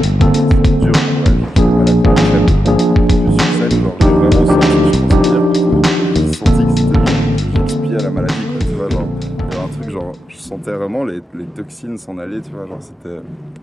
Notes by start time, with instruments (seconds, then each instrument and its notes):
0.03 fretless electric bass G1, closed hi-hat
0.19 tine electric piano D3 A#3 C4 A4, kick, closed hi-hat
0.34 closed hi-hat
0.51 kick
0.65 kick, closed hi-hat
0.82 fretless electric bass A1
0.95 snare, clap, closed hi-hat
1.26 fretless electric bass A#1, kick, closed hi-hat
1.56 fretless electric bass A#1, tine electric piano F3 A#3 D4 G#4, kick, closed hi-hat
1.87 closed hi-hat
2.04 fretless electric bass G#1, tine electric piano F3 A#3 D4 G#4, kick
2.18 snare, clap, closed hi-hat
2.48 fretless electric bass G1, kick, closed hi-hat
2.65 tine electric piano F3 A#3 D4 G#4, closed hi-hat
2.79 closed hi-hat
2.96 kick
3.09 kick, closed hi-hat
3.27 fretless electric bass G#1
3.40 snare, clap, closed hi-hat
3.71 fretless electric bass A#1, closed hi-hat
4.00 fretless electric bass D#2, tine electric piano F3 D4 D#4 G4, kick, closed hi-hat
4.32 kick, closed hi-hat
4.47 fretless electric bass D2, tine electric piano F3 D4 D#4 G4
4.62 snare, clap, closed hi-hat
4.93 fretless electric bass C2, closed hi-hat
5.10 tine electric piano F3 D4 D#4 G4, kick, closed hi-hat
5.24 closed hi-hat
5.54 closed hi-hat
5.72 fretless electric bass D2
5.84 snare, clap, closed hi-hat
6.16 fretless electric bass D#2, closed hi-hat
6.33 closed hi-hat
6.45 fretless electric bass A#1, tine electric piano D3 A#3 C4 A4, kick, closed hi-hat
6.77 closed hi-hat
6.93 fretless electric bass A1, tine electric piano D3 A#3 C4 A4, kick
7.07 snare, clap, closed hi-hat
7.38 fretless electric bass G1, closed hi-hat
7.54 tine electric piano D3 A#3 C4 A4, kick
7.69 closed hi-hat
7.99 closed hi-hat
8.17 fretless electric bass A1
8.29 snare, clap, closed hi-hat
8.61 fretless electric bass A#1, kick, closed hi-hat
8.89 fretless electric bass A#1, tine electric piano D3 A#3 C4 A4, kick, closed hi-hat
9.22 closed hi-hat
9.38 fretless electric bass A1, tine electric piano D3 A#3 C4 A4, kick
9.52 snare, clap, closed hi-hat
9.83 fretless electric bass G1, closed hi-hat
9.99 tine electric piano D3 A#3 C4 A4, kick
10.14 closed hi-hat
10.44 kick, closed hi-hat
10.62 fretless electric bass A1
10.74 snare, closed hi-hat
10.92 snare
11.05 fretless electric bass A#1, snare, closed hi-hat
11.23 snare